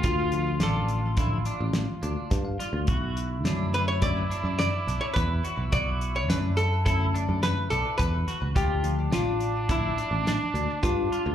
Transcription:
<<
  \new Staff \with { instrumentName = "Hollow-body jazz guitar" } { \time 5/4 \key b \minor \tempo 4 = 106 f'4 a'4 r2. | r4. b'16 cis''16 d''4 d''8. cis''16 b'4 | d''8. cis''16 b'8 a'8 a'4 b'8 a'8 b'8. r16 | g'4 f'4 e'4 d'4 f'4 | }
  \new Staff \with { instrumentName = "Trombone" } { \time 5/4 \key b \minor f'1~ f'8 r8 | e'1~ e'4~ | e'1~ e'8 r8 | d'1~ d'4 | }
  \new Staff \with { instrumentName = "Clean electric guitar" } { \time 5/4 \key b \minor f'4 d'4 e'8 d'4 d'4 f'8 | fis'4 d'4 e'8 d'4 d'4 fis'8 | fis'4 d'4 e'8 d'4 d'4 fis'8 | f'4 d'4 e'8 d'4 d'4 f'8 | }
  \new Staff \with { instrumentName = "Tine electric piano" } { \time 5/4 \key b \minor r8 <d f a d'>4. <d f a d'>8 r4. a''16 f''16 d''8 | r4 <d fis a cis'>4 <d fis a cis'>8 r2 r8 | r4 <d fis a cis'>8 r8 <d fis a cis'>4. r4. | r8 <d f a d'>8 r4 <d f a d'>8 r2 r8 | }
  \new Staff \with { instrumentName = "Picked electric bass" } { \clef bass \time 5/4 \key b \minor d,4 a,,4.~ a,,16 a,,8 r16 d,16 r16 g,8 r16 d,16 | b,,4 fis,4.~ fis,16 fis,8 r16 b,,16 r16 e,8 r16 b,,16 | b,,4 fis,4.~ fis,16 fis,8 r16 b,,16 r16 e,8 r16 cis,16 | d,4 a,,4.~ a,,16 a,,8 r16 d,16 r16 g,8 r16 d,16 | }
  \new DrumStaff \with { instrumentName = "Drums" } \drummode { \time 5/4 <hh bd>8 hh8 <hh sn>8 hh8 <hh bd sn>8 hh8 <hh sn>8 hh8 <hh bd sn>8 <hh sn>8 | <hh bd>8 hh8 <hh sn>8 <hh sn>8 <hh bd sn>8 hh8 <hh sn>8 <hh sn>8 <hh bd>8 hh8 | <hh bd>8 hh8 <hh sn>8 hh8 <hh bd>8 hh8 <hh sn>8 hh8 <hh bd>8 <hh sn>8 | <hh bd>8 hh8 <hh sn>8 hh8 <hh bd>8 hh8 <hh sn>8 hh8 <hh bd>8 hh8 | }
>>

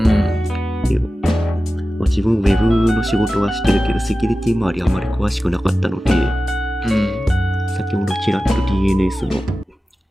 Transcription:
<<
  \new Staff \with { instrumentName = "Clean electric guitar" } { \time 12/8 \key b \dorian \tempo 4. = 50 fis'8 b8 r2 fis''16 e''16 fis''16 fis''16 e''16 fis''16 g''4 r8 | r4. fis''8 fis''8 cis''8 fis''4 gis''8 b''4 r8 | }
  \new Staff \with { instrumentName = "Tonewheel organ" } { \time 12/8 \key b \dorian <g a dis'>8 <gis d' fis'>2~ <gis d' fis'>8 <b cis' g'>2. | <cis' dis' a'>1. | }
  \new Staff \with { instrumentName = "Clean electric guitar" } { \clef bass \time 12/8 \key b \dorian <e gis d' fis'>8 r4 <e gis d' fis'>8 r4 <a, g b cis'>8 r4 <a, g b cis'>8 r4 | <b, dis a cis'>8 r4 <b, dis a cis'>8 r2 r8 <b, dis a cis'>8 r4 | }
  \new Staff \with { instrumentName = "FM bass" } { \clef bass \time 12/8 \key b \dorian e,4 b,,16 r16 e,4. a,,4. a,,4. | b,,4 fis,16 r16 b,,4. fis,4. b,,4. | }
  \new DrumStaff \with { instrumentName = "Drums" } \drummode { \time 12/8 <hh bd>8 hh8 hh8 <hh sn>8 hh8 <hh bd>8 <hh bd>8 hh8 <hh sn>8 <hh sn>8 hh8 hh8 | <hh bd>8 hh8 hh8 <hh sn>8 hh8 hh8 <hh bd>8 hh8 hh8 <hh sn>8 hh8 sn16 tomfh16 | }
>>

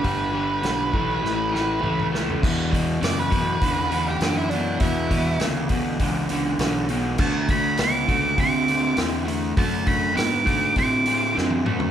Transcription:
<<
  \new Staff \with { instrumentName = "Lead electric guitar" } { \time 4/4 \key d \lydian \tempo 4 = 101 b'2.~ b'8 r8 | r4 d''16 b'4. g'8 e'16 d'8 | e'4 r2. | a''8 b''8 d'''4 d'''4 r4 |
a''8 b''8 d'''4 d'''4 r4 | }
  \new Staff \with { instrumentName = "Overdriven electric guitar" } { \clef bass \time 4/4 \key d \lydian <g, d g>8 <g, d g>8 <g, d g>8 <a, e a>8 <a, e a>8 <a, e a>8 <a, e a>8 <a, e a>8 | <e, b,>8 <e, b,>8 <e, cis>8 <e, b,>8 <e, d>8 <e, d>8 <e, d>8 <e, b,>8 | <e, b,>8 <e, b,>8 <e, cis>8 <e, b,>8 <e, d>8 <e, d>8 <e, d>8 <e, b,>8 | <d a>8 <d a>8 <d b>8 <d a>8 <d c'>8 <d c'>8 <d c'>8 <d a>8 |
<d a>8 <d a>8 <d b>8 <d a>8 <d c'>8 <d c'>8 <d c'>8 <d a>8 | }
  \new Staff \with { instrumentName = "Fingered electric bass" } { \clef bass \time 4/4 \key d \lydian g,,4 b,,4 a,,4 cis,4 | e,4 fis,4 e,4 fis,4 | e,4 d,4 cis,4 b,,4 | d,4 cis,4 d,4 e,4 |
fis,4 gis,4 a,4 fis,4 | }
  \new DrumStaff \with { instrumentName = "Drums" } \drummode { \time 4/4 <hho bd>4 <hho sn>8 bd8 sn8 sn8 toml16 toml16 sn16 tomfh16 | <cymc bd>8 <hho bd>8 <hho sn>8 <hho bd>8 <hho bd>8 hho8 <hho sn>8 hho8 | <hho bd>8 <hho bd>8 <hho sn>8 <hho bd>8 <hho bd>8 hho8 <hho sn>8 hho8 | <cymc bd>8 <hho bd>8 <hho sn>8 <hho bd>8 <hho bd>8 hho8 <hho sn>8 hho8 |
<hho bd>8 <hho bd>8 <hho sn>8 <hho bd>8 <hho bd>8 hho8 sn16 tommh16 toml16 tomfh16 | }
>>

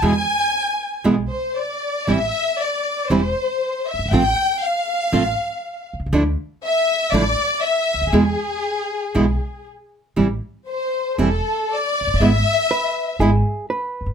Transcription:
<<
  \new Staff \with { instrumentName = "Violin section" } { \time 4/4 \key a \minor \tempo 4 = 119 gis''2 r8 c''8 d''4 | e''4 d''4 c''4. e''8 | g''4 f''2~ f''8 r8 | r4 e''4 d''4 e''4 |
gis'2. r4 | r4 c''4 a'4 d''4 | e''2 r2 | }
  \new Staff \with { instrumentName = "Hollow-body jazz guitar" } { \time 4/4 \key a \minor r1 | r1 | r1 | r1 |
r1 | r1 | r4 b'4 gis'4 b'4 | }
  \new Staff \with { instrumentName = "Nylon-string guitar" } { \time 4/4 \key a \minor <b, e gis b e'>8 r4. <b, e gis b e'>8 r4. | <e g c' e'>8 r4. <e g c' e'>8 r4. | <f a c' f'>8 r4. <f a c' f'>8 r4. | <d f a d' e'>8 r4. <d f a d' e'>8 r4. |
<b, e gis b e'>8 r4. <b, e gis b e'>8 r4. | <e g c' e'>8 r4. <e g c' e'>8 r4. | <gis b e'>8 r4. <gis b e'>8 r4. | }
  \new Staff \with { instrumentName = "Upright bass" } { \clef bass \time 4/4 \key a \minor e,16. r4. r32 b,,16. r4. r32 | a,,16. r4. r32 e,,16. r4 r16 fis,,32 g,,32 gis,,32 | a,,16. r4. r32 a,,16. r4 r16 b,,32 c,32 cis,32 | d,16. r4. r32 a,,16. r4 r16 cis,32 d,32 dis,32 |
e,16. r4. r32 b,,16. r4. r32 | a,,16. r4. r32 e,,16. r4 r16 f,,32 fis,,32 g,,32 | gis,,16. r4. r32 gis,,16. r4 r16 fis,,32 g,,32 r32 | }
>>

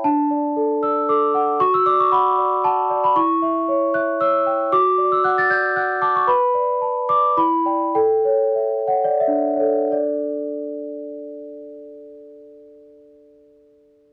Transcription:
\new Staff \with { instrumentName = "Celesta" } { \time 3/4 \key d \major \tempo 4 = 114 << { a''4. e'''8 d'''4 | cis'''16 e'''16 d'''16 cis'''16 b''4 a''8. b''16 | cis'''4. fis'''8 e'''4 | d'''8. e'''16 fis'''16 a'''16 g'''8 fis'''8 d'''16 cis'''16 |
b''4. d'''8 b''4 | g''4. fis''16 d''16 e''4 | <d' a' d''>2.~ | <d' a' d''>2. | } \\ { d'8 d''8 a'8 d''8 a'8 fis''8 | fis'8 d''8 fis''8 d''8 fis''8 d''8 | e'8 e''8 cis''8 e''8 cis''8 g''8 | fis'8 d''8 fis''8 d''8 fis''8 a''8 |
b'8 d''8 a''8 d''8 e'8 <d'' g''>8 | a'8 cis''8 e''8 cis''4 cis''8 | r2. | r2. | } >> }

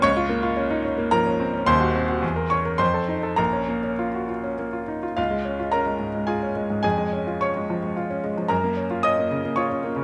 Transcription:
\new Staff \with { instrumentName = "Grand piano" } { \time 3/4 \key bes \minor \tempo 4 = 109 << { <des'' des'''>2 <bes' bes''>4 | <c'' c'''>4. <des'' des'''>8 <c'' c'''>4 | <bes' bes''>2 r4 | \key des \major <f' f''>4 <bes' bes''>4 <aes' aes''>4 |
<aes' aes''>4 <des'' des'''>2 | <bes' bes''>4 <ees'' ees'''>4 <des'' des'''>4 | } \\ { des,16 f'16 bes16 f'16 des'16 ees'16 des'16 bes16 f16 des'16 c'16 des'16 | <ees,, ees,>16 ges'16 c'16 ges'16 e,16 bes'16 des'16 bes'16 f,16 a'16 ees'16 a'16 | bes,,16 des'16 bes16 des'16 f'16 ges'16 f'16 des'16 bes16 f'16 ees'16 f'16 | des,16 aes16 des'16 f'16 des'16 aes16 aes,16 aes16 f'16 des'16 aes16 aes,16 |
f,16 aes16 des'16 f'16 des'16 aes16 f16 aes16 f'16 des'16 aes16 f16 | ges,16 bes16 des'16 f'16 des'16 bes16 des16 bes16 f'16 des'16 bes16 des16 | } >> }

